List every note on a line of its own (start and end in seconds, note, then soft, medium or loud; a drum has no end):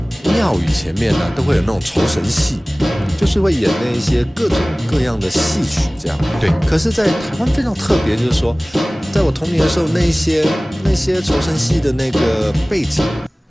0.00 0.12 A#1 medium
0.11 closed hi-hat medium
0.24 0.45 D#2 medium
0.24 snare loud
0.24 closed hi-hat medium
0.53 0.64 D2 medium
0.53 closed hi-hat medium
0.67 0.87 G#1 medium
0.67 kick medium
0.67 closed hi-hat medium
0.96 1.06 D2 medium
0.96 closed hi-hat medium
1.10 1.30 A#1 medium
1.10 kick medium
1.10 snare medium
1.10 closed hi-hat medium
1.39 1.49 F2 loud
1.39 closed hi-hat medium
1.52 1.82 A#1 medium
1.52 kick loud
1.52 closed hi-hat medium
1.81 closed hi-hat medium
1.95 2.15 D#2 medium
1.95 snare loud
1.95 closed hi-hat medium
2.24 2.33 D2 medium
2.24 closed hi-hat medium
2.37 2.57 G#1 medium
2.37 kick loud
2.37 closed hi-hat medium
2.66 2.76 D2 medium
2.66 closed hi-hat medium
2.80 3.00 A#1 medium
2.80 kick medium
2.80 snare loud
2.80 closed hi-hat medium
3.09 3.19 D2 medium
3.09 closed hi-hat medium
3.22 3.52 D#2 medium
3.22 kick loud
3.22 closed hi-hat medium
3.51 closed hi-hat medium
3.65 3.85 G#2 medium
3.65 snare loud
3.65 closed hi-hat medium
3.93 4.03 G2 medium
3.93 closed hi-hat medium
4.07 4.27 C2 medium
4.07 kick loud
4.07 closed hi-hat medium
4.36 4.46 G2 medium
4.36 closed hi-hat medium
4.50 4.70 D#2 medium
4.50 kick medium
4.50 snare loud
4.50 closed hi-hat medium
4.78 4.88 A#2 medium
4.78 closed hi-hat medium
4.92 5.22 A#1 medium
4.92 kick loud
4.92 closed hi-hat medium
5.21 closed hi-hat medium
5.34 5.55 D#2 medium
5.34 snare loud
5.34 closed hi-hat medium
5.63 5.73 D2 medium
5.63 closed hi-hat medium
5.77 5.97 G#1 medium
5.77 kick medium
5.77 closed hi-hat medium
6.05 6.15 D2 medium
6.05 closed hi-hat medium
6.20 6.40 A#1 medium
6.20 kick medium
6.20 snare medium
6.34 mid tom medium
6.48 6.58 F2 medium
6.48 floor tom loud
6.62 6.92 D#2 medium
6.62 kick loud
6.62 closed hi-hat medium
6.91 closed hi-hat medium
7.04 7.25 G#2 medium
7.04 snare loud
7.04 closed hi-hat medium
7.33 7.43 G2 medium
7.33 closed hi-hat medium
7.46 7.67 C2 medium
7.46 kick medium
7.46 closed hi-hat medium
7.75 7.85 G2 medium
7.75 closed hi-hat medium
7.89 8.09 D#2 medium
7.89 kick medium
7.89 snare loud
7.89 closed hi-hat medium
8.17 8.27 A#2 medium
8.17 closed hi-hat medium
8.31 8.61 D#2 medium
8.31 kick loud
8.31 closed hi-hat medium
8.60 closed hi-hat medium
8.73 8.94 G#2 medium
8.73 snare loud
8.73 closed hi-hat medium
9.02 9.12 G2 medium
9.02 closed hi-hat medium
9.16 9.36 C2 medium
9.16 kick loud
9.16 closed hi-hat medium
9.44 9.55 G2 medium
9.44 closed hi-hat medium
9.58 9.78 D#2 medium
9.58 kick medium
9.58 snare loud
9.58 closed hi-hat medium
9.86 9.97 A#2 medium
9.86 closed hi-hat medium
10.00 10.30 D#2 medium
10.00 kick loud
10.00 closed hi-hat medium
10.29 closed hi-hat medium
10.42 10.63 G#2 medium
10.42 snare loud
10.42 closed hi-hat medium
10.71 10.81 G2 medium
10.71 closed hi-hat soft
10.85 11.05 C2 medium
10.85 kick loud
10.85 closed hi-hat medium
11.13 11.23 G2 medium
11.13 closed hi-hat medium
11.28 11.48 D#2 loud
11.28 kick medium
11.28 snare loud
11.28 closed hi-hat medium
11.56 11.71 A#2 medium
11.56 closed hi-hat medium
11.70 12.00 A#1 medium
11.70 kick loud
11.70 closed hi-hat medium
11.99 closed hi-hat medium
12.12 12.32 D#2 medium
12.12 snare loud
12.12 closed hi-hat medium
12.40 12.50 D2 medium
12.40 closed hi-hat medium
12.54 12.74 G#1 medium
12.54 kick medium
12.54 closed hi-hat medium
12.83 12.93 D2 medium
12.83 closed hi-hat medium
12.97 13.17 A#1 loud
12.97 kick medium
12.97 snare loud
12.97 closed hi-hat medium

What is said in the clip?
庙宇前面呢，都会有那种酬神戏。嗯，就是会演那一些各种各样的戏曲，这样。对可是，在台湾非常特别，就是说，在我童年的时候，那一些那些酬神戏的那个背景，